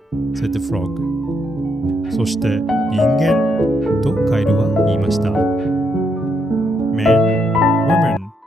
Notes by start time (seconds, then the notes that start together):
0.12 C#2
0.41 C#3
0.69 E3
0.99 C#3
1.28 E3
1.57 C#3
1.83 F#2
2.12 A3
2.41 C#4
2.69 A3 F#5
2.98 C#4 C#5 D#5
3.28 A3 C#5
3.58 C#2 E4 G#4 B4
3.86 A4
3.90 G#2
4.17 C#3 B4
4.46 G#2 C#5
4.76 E3 G#4 B4 E5
5.07 G#3
5.35 F#2 A4 C#5 F#5
5.65 C#3
5.94 F#3
6.22 C#3
6.50 A3
6.79 C#4
7.06 A2 A4 C#5 E5
7.34 E3
7.55 B5
7.61 C#4 A5
7.88 E3 G#5